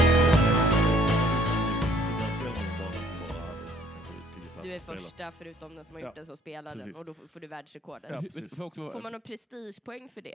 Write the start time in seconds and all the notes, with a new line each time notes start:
Already playing: E1 E3 B3 D#4 E4 B4 G#5 D#6
0.00 E3 G#3 B3 G#4 D#5
0.33 A1 A2 E3 A3 C#4 E4 C#5 E5 A5, kick, closed hi-hat
0.70 A1 A3 C#4 E4 C#5, closed hi-hat
1.07 A1 E3 A3 C#4 E4 C#5, closed hi-hat
1.44 A1 E3 A3 C#4 E4, closed hi-hat
1.81 A1 A2 E3 A3 C#4 E4 A4, kick, closed hi-hat
2.18 A1 A3 C#4 E4 A4, closed hi-hat
2.40 B4
2.55 E2 E3 A3 C#4 E4, closed hi-hat
2.60 C#5
2.92 F#1 E3 A3 C#4 E4 A4, closed hi-hat
2.96 A2 D#5
3.28 E1 E3 G#3 B3 E4 B4 E5 G#5 D#6, kick, closed hi-hat
3.66 E1 G#3 B3 E4 C#5, closed hi-hat
4.03 E1 E3 G#3 B3 E4 B4, closed hi-hat
4.41 E1 E3 G#3 B3 E4 A4, closed hi-hat
4.78 E1 E3 G#3 B3 E4 G#4, kick, closed hi-hat
5.15 E1 G#3 B3 E4 G#4, closed hi-hat
5.52 C#2 E3 G#3 B3 E4, closed hi-hat
5.89 E1 E3 G#3 B3 D#4 E4 G#4, kick, closed hi-hat